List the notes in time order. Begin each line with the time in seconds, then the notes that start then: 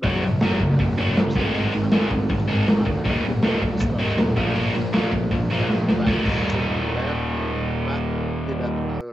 0.03 F#1 F#2 C#3 F#3, kick, open hi-hat
0.22 A#1 F#2 C#3, open hi-hat
0.41 F#1 F#2 C#3 F#3, snare, open hi-hat
0.60 F#1 F#2 C#3, kick, open hi-hat
0.79 F#1 F#2 C#3, kick, open hi-hat
0.98 F#1 F#2 C#3 F#3, open hi-hat
1.17 G1 F#2 C#3, snare, open hi-hat
1.36 G#1 G#2 D#3 G#3, kick, open hi-hat
1.54 G#1 G#2 D#3 G#3, open hi-hat
1.73 G#1 G#2 D#3, open hi-hat
1.91 G#1 G#2 D#3 G#3, snare, open hi-hat
2.10 G#1 G#2 D#3, kick, open hi-hat
2.30 G#1 G#2 D#3, kick, open hi-hat
2.48 G#1 G#2 D#3 G#3, open hi-hat
2.67 G#1 G#2 D#3, snare, open hi-hat
2.85 D2 G#2 D#3, kick, open hi-hat
3.05 D#1 D#2 A#2 D#3, kick, open hi-hat
3.24 G1 D#2 A#2, open hi-hat
3.42 D#1 D#2 A#2 D#3, snare, open hi-hat
3.62 D#1 D#2 A#2, kick, open hi-hat
3.80 D#1 D#2 A#2, kick, open hi-hat
3.98 D#1 D#2 A#2 D#3, open hi-hat
4.18 D#1 D#2 A#2, snare, open hi-hat
4.36 A#1 A#2 F3 A#3, kick, open hi-hat
4.55 A#1 A#2 F3 A#3, open hi-hat
4.74 A#1 A#2 F3, open hi-hat
4.93 A#1 A#2 F3 A#3, snare, open hi-hat
5.12 A#1 A#2 F3, kick, open hi-hat
5.31 A#1 A#2 F3, kick, open hi-hat
5.50 A#1 A#2 F3 A#3, open hi-hat
5.69 A#1 A#2 F3, snare
5.88 D2 A#2 F3, snare
6.06 D#1 D#2 A#2, kick, snare
6.11 D#3
6.25 D#1 D#2 A#2 D#3, kick, crash